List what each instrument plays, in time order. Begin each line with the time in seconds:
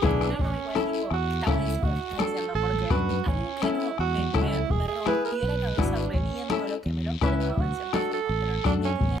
0.02 fingered electric bass B1, nylon-string guitar B3 E4 G#4, tenor saxophone D4, bombo low, bombo rim, high conga, low conga, short guiro
0.21 bombo rim, short guiro
0.39 fingered electric bass A1, tenor saxophone C#4, bombo low, high conga, long guiro
0.75 nylon-string guitar C#4 E4 A4, tenor saxophone E4, bombo rim, high conga, short guiro
0.93 short guiro
1.10 fingered electric bass E2, tenor saxophone F#4, bombo rim, high conga, long guiro
1.47 fingered electric bass C#2, nylon-string guitar C#4 E4 A4, tenor saxophone E4, bombo low, bombo rim, high conga, short guiro
1.65 short guiro
1.83 fingered electric bass D2, tenor saxophone F#4, bombo low, high conga, long guiro
2.18 nylon-string guitar D4 F#4 A4, tenor saxophone A4, bombo rim, high conga, short guiro
2.37 short guiro
2.54 fingered electric bass A1, tenor saxophone A4, high conga, long guiro
2.74 high conga
2.90 fingered electric bass F#2, nylon-string guitar D4 F#4 B4, tenor saxophone F#4, bombo low, bombo rim, high conga, short guiro
3.09 high conga, short guiro
3.26 fingered electric bass A1, tenor saxophone C#4, bombo low, high conga, long guiro
3.62 nylon-string guitar C#4 E4 A4, tenor saxophone E4, bombo rim, high conga, short guiro
3.80 short guiro
3.98 fingered electric bass E2, tenor saxophone F#4, bombo rim, high conga, long guiro
4.17 high conga
4.33 fingered electric bass C#2, nylon-string guitar C#4 E4 A4, tenor saxophone E4, bombo low, bombo rim, high conga, short guiro
4.41 tenor saxophone F#4
4.48 tenor saxophone E4
4.53 high conga, short guiro
4.70 fingered electric bass E1, tenor saxophone G#4, bombo low, high conga, long guiro
4.88 tenor saxophone G#4
5.06 nylon-string guitar B3 E4 G#4, tenor saxophone B4, bombo rim, high conga, short guiro
5.25 tenor saxophone B4, short guiro
5.42 fingered electric bass B1, high conga, long guiro
5.78 fingered electric bass G#1, nylon-string guitar B3 E4 F#4, tenor saxophone D4, bombo low, bombo rim, high conga, short guiro
5.96 short guiro
6.13 fingered electric bass A1, tenor saxophone C#4, bombo low, high conga, long guiro
6.50 nylon-string guitar C#4 E4 A4, tenor saxophone E4, bombo rim, high conga, short guiro
6.67 short guiro
6.86 fingered electric bass E2, high conga, long guiro
7.21 fingered electric bass C#2, nylon-string guitar C#4 E4 B4, bombo low, bombo rim, high conga, short guiro
7.26 tenor saxophone E4
7.40 short guiro
7.57 fingered electric bass D2, tenor saxophone F#4, bombo low, high conga, long guiro
7.93 nylon-string guitar D4 F#4 A4, tenor saxophone A4, bombo rim, high conga, short guiro
8.12 tenor saxophone A4, short guiro
8.29 fingered electric bass A1, high conga, long guiro
8.64 fingered electric bass F#2, nylon-string guitar D4 F#4 A4, tenor saxophone D4, bombo low, bombo rim, high conga, short guiro
8.83 tenor saxophone C#4, short guiro
9.01 fingered electric bass A1, bombo low, high conga, long guiro